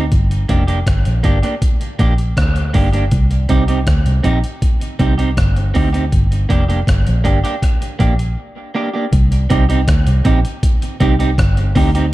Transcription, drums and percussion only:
0.12 kick loud
0.12 closed hi-hat medium
0.31 closed hi-hat soft
0.49 kick medium
0.49 closed hi-hat medium
0.68 closed hi-hat soft
0.87 kick loud
0.87 cross-stick loud
0.87 closed hi-hat loud
1.05 closed hi-hat medium
1.24 kick medium
1.24 closed hi-hat medium
1.43 closed hi-hat medium
1.62 kick loud
1.62 closed hi-hat loud
1.81 closed hi-hat medium
1.99 kick medium
1.99 closed hi-hat medium
2.18 closed hi-hat soft
2.37 kick loud
2.37 cross-stick loud
2.37 closed hi-hat medium
2.56 closed hi-hat soft
2.74 kick medium
2.74 open hi-hat medium
2.93 closed hi-hat medium
3.11 kick loud
3.11 closed hi-hat medium
3.31 closed hi-hat soft
3.49 kick medium
3.49 closed hi-hat medium
3.68 closed hi-hat soft
3.87 kick loud
3.87 cross-stick loud
3.87 closed hi-hat medium
4.06 closed hi-hat medium
4.24 kick medium
4.24 closed hi-hat medium
4.44 closed hi-hat medium
4.62 kick loud
4.62 closed hi-hat medium
4.81 closed hi-hat medium
5.00 kick medium
5.00 closed hi-hat medium
5.19 closed hi-hat soft
5.37 kick loud
5.37 cross-stick loud
5.37 closed hi-hat medium
5.56 closed hi-hat soft
5.75 kick medium
5.75 open hi-hat medium
5.94 closed hi-hat medium
6.12 kick loud
6.12 closed hi-hat medium
6.32 closed hi-hat medium
6.50 kick medium
6.50 closed hi-hat medium
6.70 closed hi-hat soft
6.87 kick loud
6.87 cross-stick loud
6.87 closed hi-hat loud
7.07 closed hi-hat medium
7.25 kick medium
7.25 closed hi-hat medium
7.45 closed hi-hat medium
7.62 kick loud
7.62 cross-stick medium
7.62 closed hi-hat loud
7.82 closed hi-hat medium
8.00 kick medium
8.00 closed hi-hat medium
8.19 closed hi-hat soft
9.13 kick loud
9.13 closed hi-hat medium
9.32 closed hi-hat medium
9.50 kick medium
9.50 closed hi-hat medium
9.70 closed hi-hat medium
9.88 kick loud
9.88 cross-stick loud
9.88 closed hi-hat loud
10.07 closed hi-hat medium
10.25 kick medium
10.25 closed hi-hat medium
10.45 closed hi-hat medium
10.63 kick loud
10.63 closed hi-hat loud
10.82 closed hi-hat medium
11.00 kick medium
11.00 closed hi-hat medium
11.20 closed hi-hat medium
11.38 kick loud
11.38 cross-stick loud
11.38 closed hi-hat medium
11.57 closed hi-hat soft
11.76 kick medium
11.76 open hi-hat medium
11.95 closed hi-hat medium

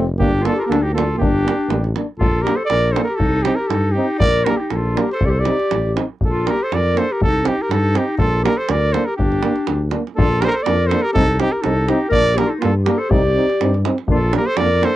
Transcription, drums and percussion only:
0.20 davul low medium
0.45 davul high medium
0.72 davul high medium
0.98 davul high medium
1.22 davul low medium
1.48 davul high medium
1.70 davul high medium
1.84 davul high soft
1.96 davul high medium
2.21 davul low medium
2.47 davul high medium
2.70 davul high medium
2.96 davul high medium
3.20 davul low medium
3.45 davul high medium
3.70 davul high medium
4.20 davul low medium
4.46 davul high medium
4.70 davul high medium
4.97 davul high medium
5.21 davul low medium
5.45 davul high medium
5.60 davul high soft
5.71 davul high medium
5.97 davul high medium
6.21 davul low medium
6.47 davul high medium
6.72 davul high medium
6.97 davul high medium
7.22 davul low medium
7.45 davul high medium
7.71 davul high medium
7.95 davul high medium
8.18 davul low medium
8.46 davul high medium
8.69 davul high medium
8.94 davul high medium
9.19 davul low medium
9.32 davul high soft
9.43 davul high medium
9.56 davul high soft
9.67 davul high medium
9.91 davul high medium
10.07 davul high soft
10.19 davul low loud
10.42 davul high medium
10.66 davul high medium
10.91 davul high medium
11.16 davul low medium
11.40 davul high medium
11.64 davul high medium
11.88 davul high medium
12.12 davul low medium
12.38 davul high medium
12.62 davul high medium
12.86 davul high medium
13.11 davul low loud
13.50 davul high soft
13.61 davul high medium
13.74 davul high soft
13.85 davul high medium
13.98 davul high soft
14.08 davul low medium
14.33 davul high medium
14.57 davul high medium
14.83 davul high medium

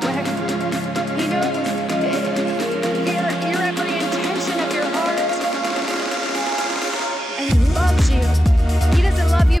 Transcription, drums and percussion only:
0.02 snare medium
0.02 closed hi-hat medium
0.14 closed hi-hat soft
0.25 snare medium
0.25 open hi-hat loud
0.37 closed hi-hat soft
0.49 snare medium
0.49 closed hi-hat medium
0.61 closed hi-hat soft
0.72 snare medium
0.72 open hi-hat loud
0.84 closed hi-hat soft
0.96 snare medium
0.96 closed hi-hat medium
1.07 closed hi-hat soft
1.19 snare medium
1.19 open hi-hat loud
1.31 closed hi-hat soft
1.43 snare medium
1.43 closed hi-hat medium
1.54 closed hi-hat soft
1.66 snare medium
1.66 open hi-hat loud
1.78 closed hi-hat soft
1.89 snare medium
1.89 closed hi-hat medium
2.01 closed hi-hat soft
2.13 snare medium
2.13 open hi-hat loud
2.25 closed hi-hat soft
2.36 snare medium
2.36 closed hi-hat medium
2.48 closed hi-hat soft
2.60 snare medium
2.60 open hi-hat loud
2.72 closed hi-hat soft
2.83 snare medium
2.83 closed hi-hat medium
2.95 closed hi-hat soft
3.07 snare medium
3.07 open hi-hat loud
3.18 closed hi-hat soft
3.30 snare medium
3.30 closed hi-hat medium
3.42 closed hi-hat soft
3.54 snare medium
3.54 open hi-hat loud
3.65 closed hi-hat soft
3.77 snare loud
3.77 closed hi-hat loud
3.89 snare medium
3.89 closed hi-hat soft
4.00 snare medium
4.00 open hi-hat loud
4.12 snare medium
4.12 closed hi-hat soft
4.24 snare medium
4.24 closed hi-hat medium
4.36 snare medium
4.36 closed hi-hat soft
4.47 snare medium
4.47 open hi-hat loud
4.59 snare medium
4.59 closed hi-hat soft
4.71 snare loud
4.71 closed hi-hat medium
4.82 snare medium
4.82 closed hi-hat soft
4.94 snare loud
4.94 open hi-hat loud
5.06 snare medium
5.06 closed hi-hat soft
5.18 snare medium
5.18 closed hi-hat loud
5.29 snare medium
5.29 closed hi-hat soft
5.41 snare loud
5.41 open hi-hat loud
5.53 snare medium
5.53 closed hi-hat soft
5.64 snare loud
5.64 closed hi-hat loud
5.70 snare medium
5.76 snare medium
5.76 closed hi-hat soft
5.82 snare medium
5.88 snare loud
5.88 open hi-hat loud
5.94 snare medium
6.00 snare medium
6.00 closed hi-hat soft
6.06 snare medium
6.11 snare loud
6.11 closed hi-hat medium
6.17 snare medium
6.23 snare medium
6.23 closed hi-hat soft
6.29 snare medium
6.35 snare loud
6.35 open hi-hat loud
6.41 snare medium
6.47 snare loud
6.47 closed hi-hat soft
6.52 snare loud
6.58 snare loud
6.58 closed hi-hat loud
6.64 snare loud
6.70 snare medium
6.70 closed hi-hat soft
6.76 snare loud
6.82 snare loud
6.82 open hi-hat loud
6.88 snare loud
6.93 snare loud
6.93 closed hi-hat soft
6.99 snare loud
7.17 high tom medium
7.29 mid tom medium
7.40 mid tom medium
7.52 kick loud
7.52 closed hi-hat loud
7.52 crash loud
7.52 shaker medium
7.64 closed hi-hat soft
7.64 shaker soft
7.75 open hi-hat loud
7.87 closed hi-hat soft
7.87 shaker medium
7.99 kick loud
7.99 snare loud
7.99 closed hi-hat medium
7.99 shaker medium
8.11 closed hi-hat soft
8.11 shaker soft
8.22 open hi-hat loud
8.34 closed hi-hat soft
8.34 shaker medium
8.46 kick loud
8.46 closed hi-hat loud
8.46 shaker medium
8.57 closed hi-hat soft
8.57 shaker soft
8.69 open hi-hat loud
8.81 closed hi-hat soft
8.81 shaker medium
8.92 kick loud
8.92 snare loud
8.92 closed hi-hat medium
8.92 shaker medium
9.04 closed hi-hat soft
9.04 shaker soft
9.16 open hi-hat loud
9.28 closed hi-hat soft
9.28 shaker medium
9.39 kick loud
9.39 closed hi-hat loud
9.39 shaker medium
9.51 closed hi-hat soft
9.51 shaker soft

